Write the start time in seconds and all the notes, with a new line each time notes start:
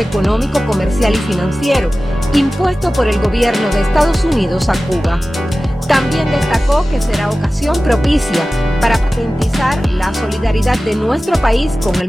Already playing: D3 G3 C#5
0.12 G1, cross-stick, closed hi-hat, cabasa
0.15 cross-stick
0.21 D2, kick, cross-stick
0.25 cross-stick
0.31 cross-stick
0.35 cross-stick
0.41 cabasa
0.54 D4 F#4 G4 B4, closed hi-hat, cabasa
0.72 closed hi-hat, cabasa
0.85 G1
1.02 cabasa
1.14 D2, snare, closed hi-hat, cabasa
1.32 closed hi-hat, cabasa
1.63 cabasa
1.74 E1 D4 F#4 G4 B4, kick, closed hi-hat, cabasa
1.84 cross-stick
1.92 closed hi-hat, cabasa
2.22 closed hi-hat, cabasa
2.34 G1, snare, closed hi-hat, cabasa
2.51 cross-stick, closed hi-hat, cabasa
2.64 kick
2.82 B1, cabasa
2.94 D4 F#4 G4 B4, closed hi-hat, cabasa
3.12 closed hi-hat, cabasa
3.25 kick
3.42 cabasa
3.55 snare, closed hi-hat, cabasa
3.71 E1, closed hi-hat, cabasa
4.01 cabasa
4.13 D4 F#4 G4 B4, kick, closed hi-hat, cabasa
4.32 E1, cross-stick, closed hi-hat, cabasa
4.61 kick, closed hi-hat, cabasa
4.74 snare, closed hi-hat, cabasa
4.92 G1, cross-stick, closed hi-hat, cabasa
5.04 E2, kick
5.22 cabasa
5.34 D4 F#4 G4 B4, closed hi-hat, cabasa
5.52 E1, closed hi-hat, cabasa
5.64 kick
5.82 cabasa
5.94 D4 F#4 G4 B4, snare, closed hi-hat, cabasa
6.11 D4 F#4 G4 B4, closed hi-hat, cabasa
6.24 D4 F#4 G4 B4
6.41 G1, cabasa
6.54 E1 D4 E4 F#4 G4 B4, kick, closed hi-hat, crash, cabasa
6.72 cross-stick, closed hi-hat, cabasa
7.01 closed hi-hat, cabasa
7.14 G1, snare, closed hi-hat, cabasa
7.31 cross-stick, closed hi-hat, cabasa
7.44 kick
7.62 B1, cabasa
7.74 D4 F#4 G4 B4, closed hi-hat, cabasa
7.92 closed hi-hat, cabasa
8.04 kick
8.22 cabasa
8.34 snare, closed hi-hat, cabasa
8.51 E1, closed hi-hat, cabasa
8.82 cabasa
8.94 D4 F#4 G4 B4, kick, closed hi-hat, cabasa
9.12 E1, cross-stick, closed hi-hat, cabasa
9.42 kick, closed hi-hat, cabasa
9.54 snare, closed hi-hat, cabasa
9.72 G1, cross-stick, closed hi-hat, cabasa
9.84 D2, kick
10.02 cabasa
10.14 D4 F#4 G4 B4, closed hi-hat, cabasa
10.32 closed hi-hat, cabasa
10.44 G1
10.62 cabasa
10.74 D2, snare, closed hi-hat, cabasa
10.92 closed hi-hat, cabasa
11.22 cabasa
11.34 E1 D4 F#4 G4 B4, kick, closed hi-hat, cabasa
11.52 cross-stick, cabasa
11.82 cabasa
11.88 closed hi-hat
11.94 G1, snare, closed hi-hat, cabasa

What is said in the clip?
económico, comercial y financiero impuesto por el gobierno de Estados Unidos a Cuba. También destacó que será ocasión propicia para patentizar la solidaridad de nuestro país con el